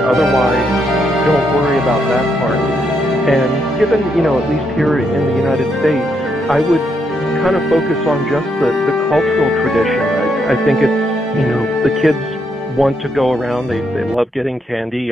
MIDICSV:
0, 0, Header, 1, 13, 480
1, 0, Start_track
1, 0, Key_signature, -2, "minor"
1, 0, Tempo, 754717
1, 74, Time_signature, 3, 2, 24, 8
1, 1035, Tempo, 847458
1, 2475, Tempo, 813008
1, 2955, Tempo, 716846
1, 3915, Tempo, 681044
1, 6315, Tempo, 739827
1, 6795, Tempo, 776197
1, 9010, End_track
2, 0, Start_track
2, 0, Title_t, "Violin section"
2, 0, Program_c, 0, 48
2, 79, Note_on_c, 0, 79, 111
2, 294, Note_off_c, 0, 79, 0
2, 308, Note_on_c, 0, 81, 100
2, 424, Note_off_c, 0, 81, 0
2, 435, Note_on_c, 0, 79, 112
2, 548, Note_off_c, 0, 79, 0
2, 556, Note_on_c, 0, 77, 100
2, 1041, Note_off_c, 0, 77, 0
2, 1043, Note_on_c, 0, 76, 104
2, 1517, Note_off_c, 0, 76, 0
2, 1525, Note_on_c, 0, 76, 103
2, 1995, Note_off_c, 0, 76, 0
2, 2002, Note_on_c, 0, 74, 73
2, 2477, Note_off_c, 0, 74, 0
2, 2960, Note_on_c, 0, 79, 67
2, 5796, Note_off_c, 0, 79, 0
2, 5821, Note_on_c, 0, 79, 71
2, 8223, Note_off_c, 0, 79, 0
2, 8249, Note_on_c, 0, 78, 47
2, 8599, Note_off_c, 0, 78, 0
2, 8734, Note_on_c, 0, 79, 47
2, 8783, Note_off_c, 0, 79, 0
2, 8963, Note_on_c, 0, 79, 40
2, 9010, Note_off_c, 0, 79, 0
2, 9010, End_track
3, 0, Start_track
3, 0, Title_t, "Violin section"
3, 0, Program_c, 1, 48
3, 0, Note_on_c, 1, 67, 67
3, 0, Note_on_c, 1, 74, 61
3, 67, Note_off_c, 1, 67, 0
3, 72, Note_off_c, 1, 74, 0
3, 74, Note_on_c, 1, 67, 62
3, 75, Note_off_c, 1, 67, 0
3, 75, Note_on_c, 1, 67, 83
3, 1010, Note_off_c, 1, 67, 0
3, 1036, Note_on_c, 1, 67, 75
3, 1038, Note_off_c, 1, 67, 0
3, 1038, Note_on_c, 1, 67, 77
3, 1505, Note_off_c, 1, 67, 0
3, 1513, Note_on_c, 1, 62, 60
3, 1514, Note_on_c, 1, 67, 63
3, 1990, Note_off_c, 1, 62, 0
3, 1990, Note_off_c, 1, 67, 0
3, 2000, Note_on_c, 1, 62, 65
3, 2001, Note_on_c, 1, 67, 65
3, 2466, Note_off_c, 1, 62, 0
3, 2467, Note_off_c, 1, 67, 0
3, 2479, Note_on_c, 1, 62, 63
3, 2480, Note_on_c, 1, 69, 76
3, 2825, Note_off_c, 1, 62, 0
3, 2833, Note_off_c, 1, 69, 0
3, 2962, Note_on_c, 1, 74, 62
3, 3074, Note_off_c, 1, 74, 0
3, 3086, Note_on_c, 1, 79, 55
3, 3206, Note_off_c, 1, 79, 0
3, 3206, Note_on_c, 1, 82, 54
3, 3327, Note_off_c, 1, 82, 0
3, 3335, Note_on_c, 1, 86, 56
3, 3447, Note_on_c, 1, 82, 54
3, 3452, Note_off_c, 1, 86, 0
3, 3567, Note_off_c, 1, 82, 0
3, 3568, Note_on_c, 1, 79, 59
3, 3685, Note_off_c, 1, 79, 0
3, 3686, Note_on_c, 1, 74, 56
3, 3801, Note_off_c, 1, 74, 0
3, 3802, Note_on_c, 1, 79, 52
3, 3916, Note_off_c, 1, 79, 0
3, 3917, Note_on_c, 1, 82, 60
3, 4036, Note_off_c, 1, 82, 0
3, 4038, Note_on_c, 1, 86, 54
3, 4157, Note_off_c, 1, 86, 0
3, 4159, Note_on_c, 1, 82, 53
3, 4277, Note_off_c, 1, 82, 0
3, 4278, Note_on_c, 1, 79, 53
3, 4394, Note_on_c, 1, 74, 60
3, 4396, Note_off_c, 1, 79, 0
3, 4505, Note_off_c, 1, 74, 0
3, 4519, Note_on_c, 1, 75, 53
3, 4635, Note_off_c, 1, 75, 0
3, 4642, Note_on_c, 1, 79, 52
3, 4755, Note_on_c, 1, 82, 52
3, 4756, Note_off_c, 1, 79, 0
3, 4872, Note_off_c, 1, 82, 0
3, 4877, Note_on_c, 1, 79, 54
3, 4991, Note_on_c, 1, 75, 63
3, 4992, Note_off_c, 1, 79, 0
3, 5108, Note_off_c, 1, 75, 0
3, 5112, Note_on_c, 1, 74, 65
3, 5228, Note_off_c, 1, 74, 0
3, 5238, Note_on_c, 1, 75, 57
3, 5347, Note_on_c, 1, 79, 64
3, 5351, Note_off_c, 1, 75, 0
3, 5465, Note_off_c, 1, 79, 0
3, 5470, Note_on_c, 1, 82, 60
3, 5586, Note_off_c, 1, 82, 0
3, 5592, Note_on_c, 1, 79, 59
3, 5706, Note_off_c, 1, 79, 0
3, 5708, Note_on_c, 1, 75, 54
3, 5825, Note_off_c, 1, 75, 0
3, 5825, Note_on_c, 1, 73, 62
3, 5935, Note_off_c, 1, 73, 0
3, 5946, Note_on_c, 1, 76, 57
3, 6066, Note_off_c, 1, 76, 0
3, 6073, Note_on_c, 1, 79, 54
3, 6192, Note_on_c, 1, 81, 55
3, 6194, Note_off_c, 1, 79, 0
3, 6317, Note_off_c, 1, 81, 0
3, 6323, Note_on_c, 1, 79, 56
3, 6434, Note_on_c, 1, 76, 57
3, 6438, Note_off_c, 1, 79, 0
3, 6553, Note_off_c, 1, 76, 0
3, 6560, Note_on_c, 1, 73, 57
3, 6676, Note_on_c, 1, 76, 52
3, 6677, Note_off_c, 1, 73, 0
3, 6797, Note_off_c, 1, 76, 0
3, 6797, Note_on_c, 1, 79, 60
3, 6914, Note_off_c, 1, 79, 0
3, 6919, Note_on_c, 1, 81, 51
3, 7035, Note_off_c, 1, 81, 0
3, 7044, Note_on_c, 1, 79, 49
3, 7158, Note_off_c, 1, 79, 0
3, 7165, Note_on_c, 1, 76, 50
3, 7277, Note_on_c, 1, 74, 43
3, 7279, Note_off_c, 1, 76, 0
3, 7388, Note_off_c, 1, 74, 0
3, 7396, Note_on_c, 1, 79, 42
3, 7517, Note_off_c, 1, 79, 0
3, 7520, Note_on_c, 1, 81, 46
3, 7640, Note_off_c, 1, 81, 0
3, 7646, Note_on_c, 1, 86, 45
3, 7764, Note_off_c, 1, 86, 0
3, 7768, Note_on_c, 1, 81, 41
3, 7886, Note_off_c, 1, 81, 0
3, 7887, Note_on_c, 1, 79, 41
3, 8006, Note_off_c, 1, 79, 0
3, 8012, Note_on_c, 1, 74, 43
3, 8130, Note_off_c, 1, 74, 0
3, 8132, Note_on_c, 1, 79, 40
3, 8248, Note_on_c, 1, 74, 44
3, 8251, Note_off_c, 1, 79, 0
3, 8361, Note_off_c, 1, 74, 0
3, 8377, Note_on_c, 1, 78, 38
3, 8494, Note_on_c, 1, 81, 45
3, 8495, Note_off_c, 1, 78, 0
3, 8613, Note_off_c, 1, 81, 0
3, 8618, Note_on_c, 1, 86, 43
3, 8732, Note_off_c, 1, 86, 0
3, 8735, Note_on_c, 1, 74, 44
3, 8784, Note_off_c, 1, 74, 0
3, 8967, Note_on_c, 1, 74, 45
3, 9010, Note_off_c, 1, 74, 0
3, 9010, End_track
4, 0, Start_track
4, 0, Title_t, "Cor anglais"
4, 0, Program_c, 2, 69
4, 0, Note_on_c, 2, 77, 89
4, 350, Note_off_c, 2, 77, 0
4, 539, Note_on_c, 2, 75, 68
4, 1033, Note_on_c, 2, 73, 65
4, 1042, Note_off_c, 2, 75, 0
4, 1274, Note_on_c, 2, 76, 74
4, 1283, Note_off_c, 2, 73, 0
4, 1512, Note_off_c, 2, 76, 0
4, 1515, Note_on_c, 2, 74, 68
4, 2700, Note_off_c, 2, 74, 0
4, 9010, End_track
5, 0, Start_track
5, 0, Title_t, "Clarinet"
5, 0, Program_c, 3, 71
5, 69, Note_on_c, 3, 63, 79
5, 1027, Note_on_c, 3, 58, 70
5, 1036, Note_off_c, 3, 63, 0
5, 2472, Note_on_c, 3, 57, 64
5, 2481, Note_off_c, 3, 58, 0
5, 2749, Note_off_c, 3, 57, 0
5, 2958, Note_on_c, 3, 70, 83
5, 3449, Note_on_c, 3, 72, 88
5, 3459, Note_off_c, 3, 70, 0
5, 3812, Note_on_c, 3, 69, 77
5, 3822, Note_off_c, 3, 72, 0
5, 3922, Note_on_c, 3, 70, 82
5, 3933, Note_off_c, 3, 69, 0
5, 4397, Note_on_c, 3, 67, 89
5, 4407, Note_off_c, 3, 70, 0
5, 5111, Note_on_c, 3, 65, 74
5, 5122, Note_off_c, 3, 67, 0
5, 5342, Note_off_c, 3, 65, 0
5, 5346, Note_on_c, 3, 67, 99
5, 5813, Note_off_c, 3, 67, 0
5, 5822, Note_on_c, 3, 69, 105
5, 6200, Note_on_c, 3, 73, 89
5, 6211, Note_off_c, 3, 69, 0
5, 6324, Note_on_c, 3, 71, 98
5, 6334, Note_off_c, 3, 73, 0
5, 6437, Note_on_c, 3, 74, 85
5, 6446, Note_off_c, 3, 71, 0
5, 6551, Note_on_c, 3, 73, 84
5, 6561, Note_off_c, 3, 74, 0
5, 6674, Note_on_c, 3, 71, 80
5, 6683, Note_off_c, 3, 73, 0
5, 6796, Note_off_c, 3, 71, 0
5, 6803, Note_on_c, 3, 69, 81
5, 7101, Note_off_c, 3, 69, 0
5, 7277, Note_on_c, 3, 69, 81
5, 7760, Note_on_c, 3, 67, 61
5, 7770, Note_off_c, 3, 69, 0
5, 8248, Note_off_c, 3, 67, 0
5, 8726, Note_on_c, 3, 70, 69
5, 9010, Note_off_c, 3, 70, 0
5, 9010, End_track
6, 0, Start_track
6, 0, Title_t, "Flute"
6, 0, Program_c, 4, 73
6, 78, Note_on_c, 4, 72, 101
6, 293, Note_off_c, 4, 72, 0
6, 319, Note_on_c, 4, 72, 86
6, 429, Note_on_c, 4, 70, 78
6, 438, Note_off_c, 4, 72, 0
6, 552, Note_on_c, 4, 69, 85
6, 562, Note_off_c, 4, 70, 0
6, 1039, Note_on_c, 4, 67, 79
6, 1048, Note_off_c, 4, 69, 0
6, 1515, Note_off_c, 4, 67, 0
6, 1523, Note_on_c, 4, 67, 88
6, 1995, Note_off_c, 4, 67, 0
6, 2012, Note_on_c, 4, 67, 58
6, 2473, Note_off_c, 4, 67, 0
6, 9010, End_track
7, 0, Start_track
7, 0, Title_t, "French horn section"
7, 0, Program_c, 5, 60
7, 71, Note_on_c, 5, 55, 83
7, 71, Note_on_c, 5, 63, 76
7, 238, Note_off_c, 5, 55, 0
7, 238, Note_off_c, 5, 63, 0
7, 1038, Note_on_c, 5, 58, 72
7, 1039, Note_on_c, 5, 67, 72
7, 1209, Note_off_c, 5, 58, 0
7, 1209, Note_off_c, 5, 67, 0
7, 1515, Note_on_c, 5, 67, 67
7, 1516, Note_on_c, 5, 58, 64
7, 1697, Note_off_c, 5, 67, 0
7, 1698, Note_off_c, 5, 58, 0
7, 2484, Note_on_c, 5, 66, 70
7, 2489, Note_on_c, 5, 57, 67
7, 2663, Note_off_c, 5, 66, 0
7, 2665, Note_off_c, 5, 57, 0
7, 9010, End_track
8, 0, Start_track
8, 0, Title_t, "Harp"
8, 0, Program_c, 6, 46
8, 0, Note_on_c, 6, 48, 60
8, 0, Note_on_c, 6, 55, 54
8, 0, Note_on_c, 6, 62, 50
8, 19, Note_on_c, 6, 63, 52
8, 49, Note_on_c, 6, 67, 54
8, 64, Note_off_c, 6, 62, 0
8, 922, Note_on_c, 6, 49, 68
8, 942, Note_off_c, 6, 55, 0
8, 950, Note_on_c, 6, 55, 54
8, 972, Note_off_c, 6, 67, 0
8, 979, Note_on_c, 6, 67, 51
8, 1000, Note_off_c, 6, 48, 0
8, 1007, Note_on_c, 6, 70, 58
8, 1028, Note_off_c, 6, 63, 0
8, 1411, Note_on_c, 6, 50, 57
8, 1431, Note_off_c, 6, 55, 0
8, 1437, Note_on_c, 6, 55, 44
8, 1457, Note_off_c, 6, 67, 0
8, 1483, Note_off_c, 6, 49, 0
8, 1483, Note_off_c, 6, 70, 0
8, 1489, Note_on_c, 6, 70, 47
8, 2370, Note_off_c, 6, 50, 0
8, 2377, Note_on_c, 6, 50, 60
8, 2402, Note_on_c, 6, 57, 52
8, 2428, Note_on_c, 6, 66, 50
8, 2454, Note_on_c, 6, 69, 46
8, 2457, Note_off_c, 6, 55, 0
8, 2483, Note_off_c, 6, 70, 0
8, 2922, Note_off_c, 6, 50, 0
8, 2935, Note_off_c, 6, 57, 0
8, 2948, Note_off_c, 6, 66, 0
8, 2959, Note_on_c, 6, 43, 61
8, 2962, Note_off_c, 6, 69, 0
8, 3122, Note_on_c, 6, 50, 50
8, 3287, Note_on_c, 6, 58, 54
8, 3452, Note_on_c, 6, 62, 45
8, 3611, Note_on_c, 6, 67, 46
8, 3761, Note_off_c, 6, 62, 0
8, 3769, Note_on_c, 6, 62, 46
8, 3912, Note_off_c, 6, 50, 0
8, 3920, Note_on_c, 6, 50, 47
8, 4074, Note_off_c, 6, 58, 0
8, 4082, Note_on_c, 6, 58, 37
8, 4233, Note_off_c, 6, 50, 0
8, 4241, Note_on_c, 6, 50, 49
8, 4403, Note_on_c, 6, 51, 59
8, 4415, Note_off_c, 6, 43, 0
8, 4417, Note_off_c, 6, 50, 0
8, 4550, Note_off_c, 6, 58, 0
8, 4559, Note_on_c, 6, 58, 56
8, 4706, Note_off_c, 6, 62, 0
8, 4715, Note_on_c, 6, 62, 56
8, 4866, Note_off_c, 6, 67, 0
8, 5033, Note_on_c, 6, 70, 53
8, 5195, Note_on_c, 6, 67, 58
8, 5344, Note_off_c, 6, 58, 0
8, 5352, Note_on_c, 6, 58, 51
8, 5500, Note_off_c, 6, 62, 0
8, 5509, Note_on_c, 6, 62, 42
8, 5661, Note_off_c, 6, 58, 0
8, 5670, Note_on_c, 6, 58, 53
8, 5830, Note_on_c, 6, 52, 59
8, 5843, Note_off_c, 6, 62, 0
8, 5844, Note_off_c, 6, 58, 0
8, 5844, Note_off_c, 6, 70, 0
8, 5845, Note_off_c, 6, 51, 0
8, 5991, Note_on_c, 6, 57, 57
8, 6152, Note_on_c, 6, 61, 53
8, 6311, Note_off_c, 6, 67, 0
8, 6319, Note_on_c, 6, 67, 49
8, 6477, Note_on_c, 6, 69, 54
8, 6629, Note_off_c, 6, 67, 0
8, 6637, Note_on_c, 6, 67, 47
8, 6790, Note_off_c, 6, 57, 0
8, 6798, Note_on_c, 6, 57, 45
8, 6949, Note_off_c, 6, 61, 0
8, 6956, Note_on_c, 6, 61, 41
8, 7105, Note_off_c, 6, 57, 0
8, 7113, Note_on_c, 6, 57, 42
8, 7274, Note_on_c, 6, 50, 44
8, 7293, Note_off_c, 6, 61, 0
8, 7296, Note_off_c, 6, 52, 0
8, 7428, Note_off_c, 6, 57, 0
8, 7436, Note_on_c, 6, 57, 42
8, 7596, Note_on_c, 6, 62, 42
8, 7757, Note_off_c, 6, 67, 0
8, 7764, Note_on_c, 6, 67, 39
8, 7919, Note_off_c, 6, 69, 0
8, 7926, Note_on_c, 6, 69, 35
8, 8082, Note_off_c, 6, 67, 0
8, 8089, Note_on_c, 6, 67, 38
8, 8244, Note_off_c, 6, 50, 0
8, 8251, Note_on_c, 6, 50, 45
8, 8269, Note_off_c, 6, 67, 0
8, 8409, Note_off_c, 6, 62, 0
8, 8416, Note_on_c, 6, 62, 35
8, 8573, Note_off_c, 6, 62, 0
8, 8580, Note_on_c, 6, 62, 37
8, 8584, Note_on_c, 6, 66, 39
8, 8735, Note_on_c, 6, 43, 47
8, 8748, Note_off_c, 6, 57, 0
8, 8749, Note_off_c, 6, 50, 0
8, 8749, Note_off_c, 6, 69, 0
8, 8753, Note_off_c, 6, 66, 0
8, 8892, Note_on_c, 6, 50, 42
8, 9010, Note_off_c, 6, 43, 0
8, 9010, Note_off_c, 6, 50, 0
8, 9010, Note_off_c, 6, 62, 0
8, 9010, End_track
9, 0, Start_track
9, 0, Title_t, "Viola section"
9, 0, Program_c, 7, 48
9, 0, Note_on_c, 7, 55, 59
9, 0, Note_on_c, 7, 58, 56
9, 69, Note_off_c, 7, 55, 0
9, 73, Note_off_c, 7, 58, 0
9, 74, Note_on_c, 7, 63, 84
9, 77, Note_on_c, 7, 55, 80
9, 1010, Note_off_c, 7, 63, 0
9, 1011, Note_off_c, 7, 55, 0
9, 1039, Note_on_c, 7, 55, 72
9, 1039, Note_on_c, 7, 58, 77
9, 1504, Note_off_c, 7, 55, 0
9, 1504, Note_off_c, 7, 58, 0
9, 1510, Note_on_c, 7, 55, 63
9, 1511, Note_on_c, 7, 58, 74
9, 1988, Note_off_c, 7, 55, 0
9, 1988, Note_off_c, 7, 58, 0
9, 1997, Note_on_c, 7, 58, 81
9, 2220, Note_off_c, 7, 58, 0
9, 2242, Note_on_c, 7, 55, 77
9, 2477, Note_on_c, 7, 57, 84
9, 2478, Note_off_c, 7, 55, 0
9, 2723, Note_on_c, 7, 58, 71
9, 2724, Note_off_c, 7, 57, 0
9, 2952, Note_off_c, 7, 58, 0
9, 2959, Note_on_c, 7, 58, 65
9, 5795, Note_off_c, 7, 58, 0
9, 5820, Note_on_c, 7, 57, 72
9, 8573, Note_off_c, 7, 57, 0
9, 8738, Note_on_c, 7, 58, 46
9, 8787, Note_off_c, 7, 58, 0
9, 8963, Note_on_c, 7, 58, 43
9, 9010, Note_off_c, 7, 58, 0
9, 9010, End_track
10, 0, Start_track
10, 0, Title_t, "Cello section"
10, 0, Program_c, 8, 48
10, 76, Note_on_c, 8, 55, 88
10, 292, Note_off_c, 8, 55, 0
10, 313, Note_on_c, 8, 57, 88
10, 427, Note_off_c, 8, 57, 0
10, 427, Note_on_c, 8, 55, 88
10, 541, Note_off_c, 8, 55, 0
10, 548, Note_on_c, 8, 53, 90
10, 1028, Note_off_c, 8, 53, 0
10, 1037, Note_on_c, 8, 52, 70
10, 1507, Note_off_c, 8, 52, 0
10, 1514, Note_on_c, 8, 52, 79
10, 1990, Note_off_c, 8, 52, 0
10, 1999, Note_on_c, 8, 50, 64
10, 2476, Note_off_c, 8, 50, 0
10, 2960, Note_on_c, 8, 58, 70
10, 3422, Note_off_c, 8, 58, 0
10, 3451, Note_on_c, 8, 60, 72
10, 3803, Note_off_c, 8, 60, 0
10, 3805, Note_on_c, 8, 57, 65
10, 3918, Note_off_c, 8, 57, 0
10, 3918, Note_on_c, 8, 58, 61
10, 4396, Note_off_c, 8, 58, 0
10, 4399, Note_on_c, 8, 55, 75
10, 5095, Note_off_c, 8, 55, 0
10, 5109, Note_on_c, 8, 53, 61
10, 5342, Note_off_c, 8, 53, 0
10, 5343, Note_on_c, 8, 55, 67
10, 5821, Note_off_c, 8, 55, 0
10, 5824, Note_on_c, 8, 57, 73
10, 6190, Note_off_c, 8, 57, 0
10, 6190, Note_on_c, 8, 61, 80
10, 6317, Note_off_c, 8, 61, 0
10, 6321, Note_on_c, 8, 59, 75
10, 6436, Note_off_c, 8, 59, 0
10, 6437, Note_on_c, 8, 62, 71
10, 6555, Note_off_c, 8, 62, 0
10, 6555, Note_on_c, 8, 61, 65
10, 6675, Note_off_c, 8, 61, 0
10, 6676, Note_on_c, 8, 59, 66
10, 6796, Note_on_c, 8, 57, 59
10, 6797, Note_off_c, 8, 59, 0
10, 7263, Note_off_c, 8, 57, 0
10, 7275, Note_on_c, 8, 57, 64
10, 7751, Note_off_c, 8, 57, 0
10, 7762, Note_on_c, 8, 55, 50
10, 8249, Note_off_c, 8, 55, 0
10, 8732, Note_on_c, 8, 58, 62
10, 9010, Note_off_c, 8, 58, 0
10, 9010, End_track
11, 0, Start_track
11, 0, Title_t, "Bassoon"
11, 0, Program_c, 10, 70
11, 0, Note_on_c, 10, 55, 85
11, 1326, Note_off_c, 10, 55, 0
11, 1514, Note_on_c, 10, 55, 69
11, 2475, Note_on_c, 10, 54, 66
11, 2484, Note_off_c, 10, 55, 0
11, 2751, Note_off_c, 10, 54, 0
11, 9010, End_track
12, 0, Start_track
12, 0, Title_t, "Timpani"
12, 0, Program_c, 11, 47
12, 1515, Note_on_c, 11, 50, 108
12, 2216, Note_off_c, 11, 50, 0
12, 2480, Note_on_c, 11, 50, 45
12, 2522, Note_off_c, 11, 50, 0
12, 2529, Note_on_c, 11, 50, 45
12, 2574, Note_off_c, 11, 50, 0
12, 2581, Note_on_c, 11, 50, 50
12, 2627, Note_off_c, 11, 50, 0
12, 2634, Note_on_c, 11, 50, 54
12, 2676, Note_off_c, 11, 50, 0
12, 2683, Note_on_c, 11, 50, 67
12, 2730, Note_off_c, 11, 50, 0
12, 2736, Note_on_c, 11, 50, 71
12, 2780, Note_off_c, 11, 50, 0
12, 2787, Note_on_c, 11, 50, 75
12, 2829, Note_off_c, 11, 50, 0
12, 2836, Note_on_c, 11, 50, 98
12, 2879, Note_off_c, 11, 50, 0
12, 2886, Note_on_c, 11, 50, 105
12, 2927, Note_off_c, 11, 50, 0
12, 2961, Note_on_c, 11, 43, 87
12, 3661, Note_off_c, 11, 43, 0
12, 7273, Note_on_c, 11, 50, 73
12, 7979, Note_off_c, 11, 50, 0
12, 8728, Note_on_c, 11, 43, 72
12, 9010, Note_off_c, 11, 43, 0
12, 9010, End_track
13, 0, Start_track
13, 0, Title_t, "Double bass section"
13, 0, Program_c, 12, 48
13, 76, Note_on_c, 12, 36, 68
13, 1011, Note_off_c, 12, 36, 0
13, 1032, Note_on_c, 12, 37, 71
13, 1512, Note_off_c, 12, 37, 0
13, 1512, Note_on_c, 12, 38, 60
13, 2806, Note_off_c, 12, 38, 0
13, 2954, Note_on_c, 12, 43, 66
13, 3365, Note_off_c, 12, 43, 0
13, 4394, Note_on_c, 12, 39, 70
13, 4790, Note_off_c, 12, 39, 0
13, 5820, Note_on_c, 12, 40, 63
13, 6231, Note_off_c, 12, 40, 0
13, 7272, Note_on_c, 12, 38, 49
13, 7678, Note_off_c, 12, 38, 0
13, 8248, Note_on_c, 12, 38, 44
13, 8651, Note_off_c, 12, 38, 0
13, 8730, Note_on_c, 12, 43, 52
13, 8780, Note_off_c, 12, 43, 0
13, 8967, Note_on_c, 12, 43, 46
13, 9010, Note_off_c, 12, 43, 0
13, 9010, End_track
0, 0, End_of_file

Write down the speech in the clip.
Otherwise, don't worry about that part. And given, you know, at least here in the United States, I would kind of focus on just the, the cultural tradition. I, I think it's, you know, the kids want to go around. They they love getting candy.